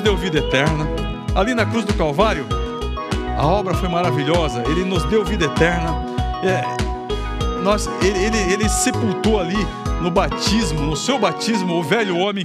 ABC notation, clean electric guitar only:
X:1
M:4/4
L:1/16
Q:1/4=98
K:B
V:1 name="Clean electric guitar"
A2 B4 G8 G2 | A2 G2 F4 F4 F2 G2 | A2 G2 F4 F6 G2 | A4 F4 F4 F2 G2- |
G3 A2 A2 G A6 z2 |]